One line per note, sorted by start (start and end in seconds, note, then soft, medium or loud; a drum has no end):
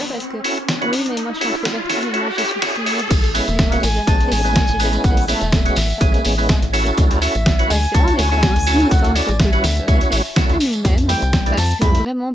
0.00 riser medium
0.20 closed hi-hat medium
0.44 0.58 C#4 medium
0.44 0.59 E4 medium
0.44 0.59 F#4 medium
0.44 0.59 A4 medium
0.44 open hi-hat loud
0.58 closed hi-hat soft
0.69 snare loud
0.69 closed hi-hat medium
0.81 0.94 C#4 medium
0.81 0.94 E4 medium
0.81 0.94 F#4 medium
0.81 0.94 B4 medium
0.81 closed hi-hat medium
0.93 open hi-hat loud
1.06 closed hi-hat medium
1.17 closed hi-hat medium
1.41 1.55 C#4 medium
1.41 1.55 E4 medium
1.41 1.56 F#4 medium
1.41 1.56 A4 medium
1.41 open hi-hat loud
1.65 snare loud
1.65 closed hi-hat medium
1.89 2.04 C#4 medium
1.89 2.04 E4 medium
1.89 2.04 F#4 medium
1.89 2.04 A4 medium
1.89 snare medium
1.89 open hi-hat loud
2.03 closed hi-hat soft
2.13 2.28 C#4 medium
2.13 2.28 E4 medium
2.13 2.28 F#4 medium
2.13 2.28 A4 medium
2.13 closed hi-hat medium
2.37 2.52 C#4 medium
2.37 2.52 E4 medium
2.37 2.52 F#4 medium
2.37 2.53 A4 medium
2.37 open hi-hat loud
2.51 closed hi-hat soft
2.62 2.76 C#4 medium
2.62 2.76 E4 medium
2.62 2.77 F#4 medium
2.62 2.77 A4 loud
2.62 snare loud
2.62 closed hi-hat medium
2.75 closed hi-hat medium
2.86 3.00 C#4 medium
2.86 3.01 E4 medium
2.86 3.01 F#4 medium
2.86 3.01 A4 medium
2.86 open hi-hat loud
3.00 closed hi-hat medium
3.11 3.40 A1 medium
3.11 kick loud
3.11 closed hi-hat medium
3.11 tambourine medium
3.11 crash loud
3.24 closed hi-hat medium
3.24 tambourine soft
3.34 3.49 G#3 medium
3.34 3.49 B3 medium
3.34 3.49 C#4 medium
3.34 3.49 E4 medium
3.34 3.85 E5 loud
3.34 open hi-hat loud
3.34 tambourine medium
3.48 3.77 E1 medium
3.48 closed hi-hat soft
3.48 tambourine soft
3.59 kick loud
3.59 snare loud
3.59 closed hi-hat medium
3.59 tambourine soft
3.71 3.84 G#3 medium
3.71 3.84 B3 medium
3.71 3.85 C#4 medium
3.71 3.85 F#4 loud
3.71 closed hi-hat medium
3.71 tambourine soft
3.83 3.99 A1 loud
3.83 4.09 G#5 loud
3.83 open hi-hat loud
3.83 tambourine loud
3.96 tambourine soft
4.07 4.23 A1 loud
4.07 4.41 G#3 medium
4.07 4.41 B3 medium
4.07 4.42 C#4 medium
4.07 4.42 G#4 medium
4.07 4.33 A5 loud
4.07 kick loud
4.07 closed hi-hat medium
4.07 tambourine medium
4.21 closed hi-hat medium
4.21 tambourine soft
4.32 4.61 A1 loud
4.32 4.98 G#5 loud
4.32 open hi-hat loud
4.32 tambourine loud
4.44 4.57 G#3 medium
4.44 4.57 B3 medium
4.44 4.57 C#4 medium
4.44 4.57 E4 loud
4.44 tambourine soft
4.56 kick loud
4.56 snare loud
4.56 closed hi-hat medium
4.56 tambourine soft
4.69 4.98 A1 loud
4.69 closed hi-hat medium
4.69 tambourine soft
4.79 5.25 G#3 medium
4.79 5.26 B3 medium
4.79 5.26 C#4 medium
4.79 5.26 E4 loud
4.79 open hi-hat loud
4.79 tambourine medium
4.93 closed hi-hat soft
4.93 tambourine soft
4.99 5.06 G#5 medium
5.04 5.34 A1 medium
5.04 5.28 F#5 loud
5.04 kick loud
5.04 closed hi-hat medium
5.04 tambourine medium
5.17 closed hi-hat soft
5.17 tambourine soft
5.28 5.42 G#3 medium
5.28 5.43 B3 medium
5.28 5.43 C#4 medium
5.28 5.43 E4 medium
5.28 5.51 E5 medium
5.28 open hi-hat loud
5.28 tambourine loud
5.41 5.70 E1 medium
5.41 closed hi-hat soft
5.41 tambourine soft
5.52 6.69 E5 medium
5.52 kick loud
5.52 snare loud
5.52 closed hi-hat medium
5.52 tambourine soft
5.65 5.78 G#3 medium
5.65 5.78 B3 medium
5.65 5.78 C#4 medium
5.65 5.78 F#4 loud
5.65 closed hi-hat medium
5.65 tambourine soft
5.76 5.93 A1 loud
5.76 snare medium
5.76 open hi-hat loud
5.76 tambourine loud
5.90 tambourine soft
6.00 6.17 A1 loud
6.00 6.35 G#3 medium
6.00 6.35 B3 medium
6.00 6.35 C#4 medium
6.00 6.35 G#4 medium
6.00 kick loud
6.00 closed hi-hat medium
6.00 tambourine soft
6.14 closed hi-hat medium
6.14 tambourine soft
6.25 6.55 A1 loud
6.25 open hi-hat loud
6.25 tambourine loud
6.38 6.50 G#3 medium
6.38 6.51 B3 medium
6.38 6.51 C#4 medium
6.38 6.51 E4 loud
6.38 tambourine soft
6.49 kick loud
6.49 snare loud
6.49 closed hi-hat medium
6.49 tambourine medium
6.62 6.91 A1 loud
6.62 closed hi-hat medium
6.62 tambourine soft
6.73 7.19 C#4 medium
6.73 7.19 E4 medium
6.73 7.19 F#4 medium
6.73 7.19 A4 loud
6.73 open hi-hat loud
6.73 tambourine medium
6.86 closed hi-hat soft
6.86 tambourine soft
6.97 7.27 D2 loud
6.97 kick loud
6.97 closed hi-hat medium
6.97 tambourine medium
7.10 closed hi-hat medium
7.10 tambourine soft
7.21 7.36 C#4 medium
7.21 7.36 E4 medium
7.21 7.36 F#4 medium
7.21 7.36 A4 medium
7.21 7.72 E5 loud
7.21 open hi-hat loud
7.21 tambourine medium
7.35 7.64 A1 medium
7.35 closed hi-hat soft
7.35 tambourine soft
7.46 kick loud
7.46 snare loud
7.46 closed hi-hat medium
7.46 tambourine medium
7.59 7.71 C#4 medium
7.59 7.72 E4 medium
7.59 7.72 F#4 medium
7.59 7.72 B4 loud
7.59 closed hi-hat medium
7.59 tambourine soft
7.70 7.86 D2 loud
7.70 7.96 G#5 loud
7.70 open hi-hat loud
7.70 tambourine loud
7.84 tambourine soft
7.94 8.11 D2 loud
7.94 8.28 C#4 medium
7.94 8.29 E4 medium
7.94 8.29 F#4 medium
7.94 8.29 C#5 medium
7.94 8.18 A5 loud
7.94 kick loud
7.94 closed hi-hat medium
7.94 tambourine soft
8.08 closed hi-hat medium
8.08 tambourine soft
8.19 8.48 D2 loud
8.19 8.93 G#5 loud
8.19 open hi-hat loud
8.19 tambourine medium
8.31 8.44 C#4 medium
8.31 8.44 E4 medium
8.31 8.44 F#4 medium
8.31 8.45 A4 loud
8.31 tambourine soft
8.43 kick loud
8.43 snare loud
8.43 closed hi-hat medium
8.43 tambourine medium
8.55 8.85 D2 medium
8.55 closed hi-hat medium
8.55 tambourine soft
8.66 9.13 C#4 loud
8.66 9.13 E4 medium
8.66 9.13 F#4 medium
8.66 9.13 A4 loud
8.66 open hi-hat loud
8.66 tambourine loud
8.80 closed hi-hat soft
8.80 tambourine soft
8.91 9.21 D2 loud
8.91 9.17 F#5 loud
8.91 kick loud
8.91 closed hi-hat medium
8.91 tambourine medium
9.04 closed hi-hat soft
9.04 tambourine soft
9.15 9.29 C#4 medium
9.15 9.30 E4 medium
9.15 9.30 F#4 medium
9.15 9.30 A4 medium
9.15 9.41 D5 loud
9.15 open hi-hat loud
9.15 tambourine medium
9.29 9.57 A1 medium
9.29 closed hi-hat soft
9.29 tambourine soft
9.40 10.61 E5 loud
9.40 kick loud
9.40 snare loud
9.40 closed hi-hat medium
9.40 tambourine medium
9.52 9.65 C#4 medium
9.52 9.65 E4 medium
9.52 9.65 F#4 medium
9.52 9.66 B4 loud
9.52 closed hi-hat medium
9.52 tambourine soft
9.64 9.80 D2 loud
9.64 snare medium
9.64 open hi-hat loud
9.64 tambourine medium
9.77 closed hi-hat soft
9.77 tambourine soft
9.88 10.04 D2 medium
9.88 10.22 C#4 medium
9.88 10.22 E4 medium
9.88 10.22 F#4 medium
9.88 10.22 C#5 medium
9.88 kick loud
9.88 closed hi-hat medium
9.88 tambourine medium
10.00 closed hi-hat medium
10.00 tambourine soft
10.12 10.20 A1 loud
10.12 open hi-hat loud
10.12 tambourine loud
10.25 tambourine soft
10.36 10.58 C#4 medium
10.36 10.58 E4 medium
10.36 10.58 F#4 medium
10.36 10.58 A4 medium
10.36 kick loud
10.36 snare loud
10.36 closed hi-hat medium
10.36 tambourine medium
10.49 10.57 D2 medium
10.49 closed hi-hat medium
10.49 tambourine soft
10.60 open hi-hat loud
10.60 tambourine loud
10.73 closed hi-hat soft
10.73 tambourine soft
10.85 11.14 F2 loud
10.85 kick loud
10.85 closed hi-hat medium
10.85 tambourine medium
10.97 closed hi-hat soft
10.97 tambourine soft
11.08 11.23 E3 medium
11.08 11.23 G3 medium
11.08 11.23 A3 medium
11.08 11.24 C4 medium
11.08 11.54 G5 loud
11.08 open hi-hat loud
11.08 tambourine loud
11.22 11.51 C2 medium
11.22 closed hi-hat soft
11.22 tambourine soft
11.33 kick loud
11.33 snare loud
11.33 closed hi-hat medium
11.33 tambourine medium
11.46 11.59 E3 medium
11.46 11.59 G3 medium
11.46 11.59 A3 medium
11.46 11.59 D4 loud
11.46 closed hi-hat medium
11.46 tambourine soft
11.57 11.73 F2 loud
11.57 11.80 A5 loud
11.57 open hi-hat loud
11.57 tambourine loud
11.71 tambourine soft
11.81 11.98 F2 loud
11.81 12.05 E3 medium
11.81 12.05 G3 medium
11.81 12.05 A3 medium
11.81 12.05 E4 medium
11.81 12.05 B5 loud
11.81 kick loud
11.81 closed hi-hat medium
11.81 tambourine medium
11.95 closed hi-hat medium
11.95 tambourine soft